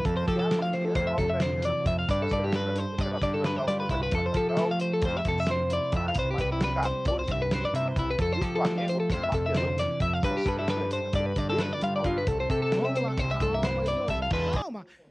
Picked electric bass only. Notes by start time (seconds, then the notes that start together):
0.05 F2
0.27 F3
0.95 F2
1.18 F2
1.85 F2
2.09 G2
2.32 G2
2.98 G2
3.22 G2
3.68 G3
3.89 C2
4.12 F2
4.34 F3
5.02 F2
5.26 F2
5.93 F2
6.15 C2
6.38 C2
7.05 C2
7.28 C2
7.74 C3
7.97 C2
8.19 F2
8.41 F3
9.10 F2
9.32 F2
10.00 F2
10.23 G2
10.46 G2
11.13 G2
11.36 G2
11.83 G3
12.04 G2
12.27 C2
12.50 C3
13.18 C2
13.40 C2
14.08 C2
14.31 E2
14.54 B1